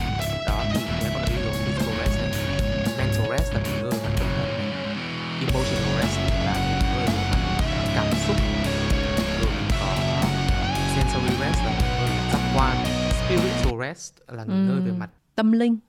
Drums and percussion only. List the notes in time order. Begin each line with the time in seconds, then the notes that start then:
0.21 closed hi-hat
0.48 kick, closed hi-hat
0.75 snare, closed hi-hat
1.01 closed hi-hat
1.27 kick, closed hi-hat
1.53 snare, closed hi-hat
1.79 snare, closed hi-hat
2.06 kick, closed hi-hat
2.33 closed hi-hat
2.59 kick, closed hi-hat
2.85 snare, closed hi-hat
3.12 closed hi-hat
3.38 kick, closed hi-hat
3.65 closed hi-hat
3.91 snare, closed hi-hat
4.17 kick, closed hi-hat
5.49 kick, crash
5.76 crash
6.02 snare, crash
6.28 kick, crash
6.54 crash
6.81 kick, crash
7.07 snare, crash
7.33 kick, crash
7.59 kick, crash
7.86 crash
8.11 snare, crash
8.38 kick, crash
8.64 crash
8.90 kick, crash
9.17 snare, crash
9.43 kick, crash
9.70 kick, crash
9.96 crash
10.22 snare, crash
10.48 kick, crash
10.75 crash
11.01 kick, crash
11.28 snare, crash
11.54 kick, crash
11.80 kick, crash
12.07 crash
12.32 snare, crash
12.59 kick, crash
12.85 crash
13.11 kick, crash
13.37 snare, crash
13.63 kick, crash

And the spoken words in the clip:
Đó thì thế gọi cái gì rồi? Physical rest này mental rest là nghỉ ngơi về mặt tâm thần này emotional rest là nghỉ ngơi về mặt ờ, cảm xúc. Rồi mình có sensory rest là nghỉ ngơi về mặt giác quan. Spiritual rest là nghỉ ngơi về mặt Tâm linh.